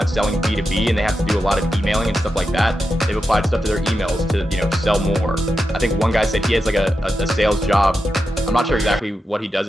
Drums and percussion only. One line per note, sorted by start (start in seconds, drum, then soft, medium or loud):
0.01 kick loud
0.01 closed hi-hat medium
0.01 maracas medium
0.23 open hi-hat loud
0.23 percussion blips soft
0.23 maracas loud
0.34 closed hi-hat medium
0.34 maracas soft
0.44 kick loud
0.44 clap loud
0.44 closed hi-hat medium
0.44 percussion blips medium
0.44 maracas medium
0.55 maracas soft
0.66 open hi-hat loud
0.66 maracas loud
0.76 closed hi-hat medium
0.76 percussion blips soft
0.76 maracas soft
0.87 kick loud
0.87 closed hi-hat medium
0.87 maracas medium
0.98 percussion blips medium
1.08 open hi-hat loud
1.08 maracas loud
1.19 closed hi-hat medium
1.19 maracas soft
1.30 kick loud
1.30 clap loud
1.30 closed hi-hat medium
1.30 percussion blips soft
1.30 maracas medium
1.40 closed hi-hat soft
1.40 maracas soft
1.51 open hi-hat loud
1.51 percussion blips medium
1.51 maracas loud
1.62 closed hi-hat soft
1.62 maracas soft
1.73 kick loud
1.73 clap soft
1.73 closed hi-hat medium
1.73 maracas medium
1.84 closed hi-hat soft
1.84 percussion blips soft
1.94 open hi-hat loud
1.94 maracas loud
2.05 closed hi-hat medium
2.05 percussion blips medium
2.05 maracas soft
2.16 kick loud
2.16 clap loud
2.16 open hi-hat medium
2.16 maracas medium
2.27 maracas soft
2.37 open hi-hat loud
2.37 percussion blips soft
2.37 maracas medium
2.47 closed hi-hat medium
2.47 maracas soft
2.58 kick loud
2.58 closed hi-hat medium
2.58 maracas soft
2.69 clap soft
2.80 open hi-hat loud
2.80 percussion blips soft
2.80 maracas medium
2.91 closed hi-hat medium
2.91 maracas soft
3.01 kick loud
3.01 clap loud
3.01 closed hi-hat medium
3.01 percussion blips medium
3.01 maracas medium
3.12 closed hi-hat soft
3.12 maracas soft
3.23 open hi-hat loud
3.23 maracas loud
3.34 closed hi-hat medium
3.34 percussion blips soft
3.34 maracas soft
3.43 kick loud
3.43 closed hi-hat medium
3.43 maracas medium
3.55 percussion blips medium
3.65 open hi-hat loud
3.65 maracas loud
3.76 closed hi-hat medium
3.76 maracas soft
3.87 kick loud
3.87 clap loud
3.87 closed hi-hat medium
3.87 percussion blips soft
3.87 maracas medium
3.98 maracas soft
4.08 open hi-hat loud
4.08 percussion blips medium
4.08 maracas medium
4.19 closed hi-hat medium
4.19 maracas soft
4.29 kick loud
4.29 closed hi-hat medium
4.29 maracas soft
4.41 percussion blips soft
4.51 open hi-hat loud
4.51 maracas medium
4.62 closed hi-hat medium
4.62 percussion blips medium
4.62 maracas soft
4.73 kick loud
4.73 clap loud
4.73 closed hi-hat medium
4.73 maracas medium
4.83 closed hi-hat soft
4.83 maracas soft
4.94 open hi-hat loud
4.94 percussion blips soft
4.94 maracas loud
5.05 closed hi-hat medium
5.05 maracas soft
5.15 kick loud
5.15 clap soft
5.15 closed hi-hat medium
5.15 percussion blips medium
5.15 maracas soft
5.37 open hi-hat loud
5.37 maracas medium
5.48 closed hi-hat medium
5.48 percussion blips soft
5.48 maracas soft
5.59 kick loud
5.59 clap loud
5.59 closed hi-hat medium
5.59 maracas soft
5.69 percussion blips medium
5.69 maracas soft
5.80 open hi-hat loud
5.80 maracas medium
5.90 closed hi-hat medium
5.90 maracas soft
6.01 kick loud
6.01 closed hi-hat medium
6.01 percussion blips soft
6.01 maracas medium
6.12 clap soft
6.23 open hi-hat loud
6.23 percussion blips medium
6.23 maracas medium
6.33 closed hi-hat medium
6.33 maracas soft
6.44 kick loud
6.44 clap loud
6.44 closed hi-hat medium
6.44 maracas medium
6.55 closed hi-hat soft
6.55 percussion blips soft
6.55 maracas soft
6.65 open hi-hat loud
6.65 maracas medium
6.76 closed hi-hat medium
6.76 percussion blips medium
6.76 maracas soft
6.87 kick loud
6.87 closed hi-hat medium
6.87 maracas soft
7.09 open hi-hat loud
7.09 percussion blips soft
7.09 maracas medium
7.19 closed hi-hat medium
7.19 maracas soft
7.30 kick loud
7.30 clap loud
7.30 closed hi-hat medium
7.30 percussion blips medium
7.30 maracas medium
7.41 maracas soft
7.51 open hi-hat loud
7.51 maracas medium
7.62 closed hi-hat medium
7.62 percussion blips soft
7.62 maracas soft
7.73 kick loud
7.73 closed hi-hat medium
7.73 maracas medium
7.83 closed hi-hat soft
7.83 percussion blips medium
7.83 maracas soft
7.94 open hi-hat loud
7.94 maracas medium
8.05 closed hi-hat medium
8.05 maracas soft
8.16 kick loud
8.16 clap loud
8.16 closed hi-hat medium
8.16 percussion blips soft
8.16 maracas soft
8.26 closed hi-hat soft
8.26 maracas soft
8.37 open hi-hat loud
8.37 percussion blips medium
8.37 maracas loud
8.48 closed hi-hat medium
8.48 maracas soft
8.58 clap soft
8.58 closed hi-hat medium
8.58 maracas soft
8.69 percussion blips soft
8.80 open hi-hat loud
8.80 maracas medium
8.91 closed hi-hat medium
8.91 percussion blips medium
8.91 maracas soft